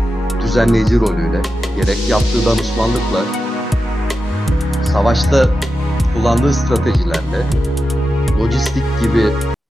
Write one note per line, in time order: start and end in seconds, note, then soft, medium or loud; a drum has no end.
0.00 0.84 F#1 loud
0.00 1.77 F#3 medium
0.00 1.79 F#3 medium
0.00 1.78 C#4 medium
0.00 1.78 F4 medium
0.00 1.79 F4 medium
0.00 1.78 G#4 medium
0.00 1.79 G#4 medium
0.00 1.78 A#4 medium
0.00 1.80 A#4 medium
0.00 swell medium
0.30 closed hi-hat medium
0.68 closed hi-hat medium
0.87 1.27 F#1 loud
0.87 kick medium
1.06 closed hi-hat medium
1.26 1.80 A#1 loud
1.44 snare medium
1.44 closed hi-hat medium
1.63 snare medium
1.80 2.19 G#1 loud
1.80 4.43 G#3 medium
1.80 7.48 G#3 medium
1.80 4.45 B3 medium
1.80 4.44 D#4 medium
1.80 7.48 D#4 medium
1.80 4.45 F#4 medium
1.80 4.45 A#5 medium
1.80 kick loud
1.80 closed hi-hat medium
1.80 downlifter medium
1.85 4.45 A#4 medium
1.85 4.46 B4 medium
2.20 3.12 G#1 loud
2.20 kick medium
2.20 closed hi-hat medium
2.58 4.82 C#5 medium
2.58 snare loud
2.58 closed hi-hat medium
2.96 closed hi-hat medium
3.34 4.82 F#5 medium
3.34 closed hi-hat medium
3.72 4.31 G#1 loud
3.72 4.82 D#5 medium
3.72 kick medium
3.72 closed hi-hat medium
4.10 snare loud
4.10 closed hi-hat medium
4.30 4.47 G#2 loud
4.46 4.85 C#2 loud
4.46 7.47 C#3 medium
4.46 9.54 C#3 medium
4.46 7.49 B3 medium
4.46 7.48 C#4 medium
4.46 7.48 D#4 medium
4.46 kick loud
4.46 closed hi-hat soft
4.46 open hi-hat medium
4.50 7.49 F3 medium
4.50 7.50 B4 medium
4.61 closed hi-hat soft
4.73 closed hi-hat medium
4.86 5.23 C#2 loud
4.86 closed hi-hat medium
5.24 5.43 C#2 loud
5.24 closed hi-hat medium
5.44 5.98 C#2 loud
5.44 kick loud
5.62 snare loud
5.62 closed hi-hat medium
6.00 6.78 C#2 loud
6.00 kick loud
6.00 closed hi-hat medium
6.38 closed hi-hat medium
6.76 6.94 F2 loud
6.76 closed hi-hat medium
6.95 7.50 B1 medium
6.95 kick loud
7.14 snare loud
7.14 closed hi-hat medium
7.50 8.25 C#2 loud
7.50 9.54 C#3 medium
7.50 7.58 C4 medium
7.50 9.54 C#4 medium
7.50 9.54 F4 medium
7.50 9.54 G#4 medium
7.50 9.54 A#4 medium
7.50 kick loud
7.50 closed hi-hat soft
7.50 open hi-hat medium
7.54 9.54 C#4 medium
7.54 9.54 G#4 medium
7.54 9.54 A#4 medium
7.65 closed hi-hat soft
7.77 closed hi-hat medium
7.90 closed hi-hat medium
8.28 9.54 C#2 loud
8.28 9.54 C#5 medium
8.28 kick medium
8.28 closed hi-hat medium
8.52 9.54 F5 medium
8.66 snare loud
8.66 closed hi-hat medium
9.04 closed hi-hat medium
9.41 closed hi-hat medium